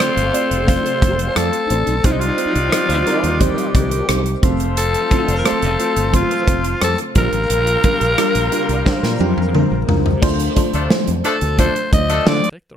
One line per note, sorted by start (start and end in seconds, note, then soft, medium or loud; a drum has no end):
0.00 0.33 A3 medium
0.00 0.33 C4 medium
0.00 1.66 C4 medium
0.00 0.33 F4 medium
0.00 1.66 F4 medium
0.00 1.66 A4 medium
0.00 0.68 C5 loud
0.00 0.64 C5 loud
0.00 0.34 D5 medium
0.00 1.66 F5 medium
0.00 cross-stick loud
0.00 closed hi-hat medium
0.17 0.30 G1 medium
0.17 closed hi-hat medium
0.33 0.59 A3 medium
0.33 0.59 C4 medium
0.33 0.59 F4 medium
0.33 0.60 D5 medium
0.33 closed hi-hat medium
0.51 0.77 F1 medium
0.51 closed hi-hat medium
0.66 0.93 A3 medium
0.66 0.93 C4 medium
0.66 0.94 F4 medium
0.66 0.94 C5 loud
0.66 1.38 C5 loud
0.66 kick medium
0.66 closed hi-hat medium
0.86 closed hi-hat soft
1.01 1.28 F1 medium
1.01 1.27 A3 medium
1.01 1.28 C4 medium
1.01 1.28 F4 medium
1.01 1.28 C5 medium
1.01 kick medium
1.01 closed hi-hat medium
1.19 closed hi-hat medium
1.35 1.49 F2 loud
1.35 1.62 A3 medium
1.35 1.62 C4 medium
1.35 1.62 F4 medium
1.35 2.07 A4 medium
1.35 1.62 C5 medium
1.35 cross-stick loud
1.35 closed hi-hat medium
1.53 closed hi-hat soft
1.70 1.83 A1 medium
1.70 1.96 A3 medium
1.70 1.96 C4 medium
1.70 1.96 F4 medium
1.70 1.97 C5 medium
1.70 closed hi-hat medium
1.87 2.00 B1 medium
1.87 closed hi-hat soft
2.04 2.30 C2 medium
2.04 2.30 G3 medium
2.04 4.05 G3 medium
2.04 2.30 C4 medium
2.04 4.05 D4 medium
2.04 4.05 D#4 medium
2.04 2.30 D#4 medium
2.04 2.13 F4 medium
2.04 2.31 C5 loud
2.04 4.05 D5 medium
2.04 kick loud
2.04 closed hi-hat loud
2.12 2.21 D#4 medium
2.20 3.42 F4 medium
2.20 closed hi-hat medium
2.38 2.64 G3 medium
2.38 2.65 C4 medium
2.38 2.65 D#4 medium
2.38 2.65 C5 medium
2.38 closed hi-hat medium
2.56 2.68 C2 medium
2.56 closed hi-hat soft
2.72 2.98 G3 medium
2.72 2.98 C4 medium
2.72 2.98 D#4 medium
2.72 2.99 C5 medium
2.72 cross-stick loud
2.72 closed hi-hat medium
2.89 3.02 D2 medium
2.89 closed hi-hat medium
3.06 3.32 G3 medium
3.06 3.32 C4 medium
3.06 3.33 D#4 medium
3.06 3.33 A#4 medium
3.06 closed hi-hat medium
3.24 3.49 D#2 medium
3.24 closed hi-hat medium
3.40 3.66 G3 medium
3.40 3.66 C4 medium
3.40 3.67 D#4 medium
3.40 3.75 G4 medium
3.40 3.67 C5 loud
3.40 kick medium
3.40 closed hi-hat medium
3.58 closed hi-hat soft
3.74 4.00 C2 medium
3.74 4.00 G3 medium
3.74 4.01 C4 medium
3.74 4.01 D#4 medium
3.74 4.39 G4 medium
3.74 4.01 C5 medium
3.74 kick medium
3.74 closed hi-hat medium
3.91 closed hi-hat medium
4.08 4.34 C2 medium
4.08 4.34 G3 medium
4.08 4.35 C4 medium
4.08 4.35 D#4 medium
4.08 4.35 C5 medium
4.08 cross-stick loud
4.08 closed hi-hat medium
4.26 closed hi-hat soft
4.42 4.94 F1 medium
4.42 4.97 A3 medium
4.42 6.78 A3 medium
4.42 4.97 C4 medium
4.42 6.77 C4 medium
4.42 6.78 F4 medium
4.42 4.98 F4 medium
4.42 6.77 C5 medium
4.42 4.98 C5 medium
4.42 kick loud
4.42 closed hi-hat medium
4.60 closed hi-hat soft
4.77 5.35 A4 loud
4.77 closed hi-hat loud
4.94 closed hi-hat medium
5.10 5.37 A3 medium
5.10 5.37 C4 medium
5.10 5.37 F4 medium
5.10 5.37 C5 medium
5.10 kick medium
5.10 closed hi-hat medium
5.28 5.41 F1 medium
5.28 closed hi-hat medium
5.39 5.47 A#4 medium
5.45 5.71 A3 medium
5.45 5.71 C4 medium
5.45 5.71 F4 medium
5.45 6.14 A4 medium
5.45 5.71 C5 medium
5.45 cross-stick loud
5.45 closed hi-hat medium
5.62 5.75 F1 medium
5.62 closed hi-hat medium
5.79 6.05 A3 medium
5.79 6.05 C4 medium
5.79 6.06 F4 medium
5.79 6.06 C5 medium
5.79 closed hi-hat medium
5.96 6.22 G1 medium
5.96 closed hi-hat medium
6.13 6.39 A3 medium
6.13 6.39 C4 medium
6.13 6.39 F4 medium
6.13 6.79 F4 medium
6.13 6.40 C5 medium
6.13 kick medium
6.13 closed hi-hat medium
6.31 closed hi-hat soft
6.47 6.73 F1 medium
6.47 6.73 A3 medium
6.47 6.73 C4 medium
6.47 6.74 F4 medium
6.47 6.74 C5 medium
6.47 kick medium
6.47 closed hi-hat medium
6.64 closed hi-hat medium
6.81 6.94 F2 loud
6.81 7.07 A3 medium
6.81 7.07 C4 medium
6.81 7.08 F4 medium
6.81 6.99 A4 medium
6.81 7.08 C5 medium
6.81 cross-stick loud
6.81 closed hi-hat medium
6.98 closed hi-hat soft
7.15 7.29 A#1 loud
7.15 7.70 G3 medium
7.15 9.85 G3 medium
7.15 9.85 A#3 medium
7.15 7.70 D4 medium
7.15 7.70 F4 medium
7.15 9.85 F4 medium
7.15 9.85 A#4 medium
7.15 7.71 A#4 medium
7.15 9.85 A#4 loud
7.15 kick loud
7.15 closed hi-hat medium
7.33 7.46 A1 medium
7.33 closed hi-hat soft
7.50 7.76 A#1 medium
7.50 closed hi-hat loud
7.67 closed hi-hat medium
7.84 8.10 G3 medium
7.84 8.10 D4 medium
7.84 8.10 F4 medium
7.84 8.10 A#4 medium
7.84 kick medium
7.84 closed hi-hat medium
8.01 8.14 A#1 medium
8.01 closed hi-hat soft
8.18 8.44 G3 medium
8.18 8.44 D4 medium
8.18 8.44 F4 medium
8.18 8.44 A#4 medium
8.18 cross-stick loud
8.18 closed hi-hat medium
8.35 8.48 A#1 medium
8.35 closed hi-hat medium
8.52 8.78 G3 medium
8.52 8.78 D4 medium
8.52 8.78 F4 medium
8.52 8.78 A#4 medium
8.52 closed hi-hat medium
8.69 8.82 C2 medium
8.69 closed hi-hat soft
8.85 9.12 G3 loud
8.85 9.12 D4 medium
8.85 9.12 F4 medium
8.85 9.12 C5 loud
8.85 kick medium
8.85 snare medium
9.03 9.16 A#2 medium
9.03 snare soft
9.19 9.33 F2 medium
9.19 9.46 G3 medium
9.19 9.46 D4 medium
9.19 9.46 F4 medium
9.19 9.46 G4 medium
9.19 high tom medium
9.37 9.63 F2 medium
9.37 high tom medium
9.54 9.80 G3 medium
9.54 9.80 D4 medium
9.54 9.81 F4 medium
9.54 9.81 A#4 medium
9.54 mid tom medium
9.71 9.84 A#1 medium
9.87 10.14 C#2 medium
9.87 10.14 G3 medium
9.87 10.14 D4 medium
9.87 10.14 F4 medium
9.87 10.15 A#4 medium
9.87 floor tom medium
10.06 floor tom medium
10.22 10.48 D2 loud
10.22 10.48 A3 loud
10.22 10.48 D4 loud
10.22 10.48 F4 loud
10.22 10.49 C5 loud
10.22 kick loud
10.22 crash loud
10.40 closed hi-hat medium
10.56 10.82 A3 loud
10.56 10.82 D4 loud
10.56 10.83 F4 medium
10.56 10.83 C5 loud
10.56 kick medium
10.56 closed hi-hat medium
10.73 10.87 D2 medium
10.73 10.88 F3 medium
10.73 10.88 A3 medium
10.73 10.88 D4 medium
10.73 10.88 A4 medium
10.73 closed hi-hat soft
10.90 11.16 A3 medium
10.90 11.16 D4 medium
10.90 11.17 F4 medium
10.90 11.17 C5 medium
10.90 snare loud
11.08 11.21 F2 medium
11.08 closed hi-hat medium
11.24 11.35 F3 medium
11.24 11.50 A3 medium
11.24 11.35 A3 loud
11.24 11.35 D4 medium
11.24 11.51 D4 medium
11.24 11.51 F4 medium
11.24 11.35 A4 loud
11.24 11.57 A4 medium
11.24 11.51 C5 medium
11.24 closed hi-hat medium
11.41 11.67 D2 medium
11.41 closed hi-hat medium
11.58 11.73 F3 medium
11.58 11.84 A3 medium
11.58 11.73 A3 medium
11.58 11.84 D4 medium
11.58 11.73 D4 medium
11.58 11.85 F4 medium
11.58 11.73 A4 medium
11.58 11.85 C5 medium
11.58 11.91 C5 loud
11.58 kick medium
11.58 closed hi-hat medium
11.76 closed hi-hat soft
11.92 12.18 D2 medium
11.92 12.18 A3 medium
11.92 12.19 D4 medium
11.92 12.19 F4 medium
11.92 12.19 D5 medium
11.92 12.29 D#5 medium
11.92 kick medium
11.92 closed hi-hat medium
12.09 12.31 F3 medium
12.09 12.31 A3 medium
12.09 12.31 D4 medium
12.09 12.31 A4 loud
12.09 closed hi-hat medium
12.26 12.40 D3 loud
12.26 12.50 A3 medium
12.26 12.50 D4 medium
12.26 12.50 F4 medium
12.26 12.50 C5 loud
12.26 12.50 D5 loud
12.26 snare loud
12.44 closed hi-hat soft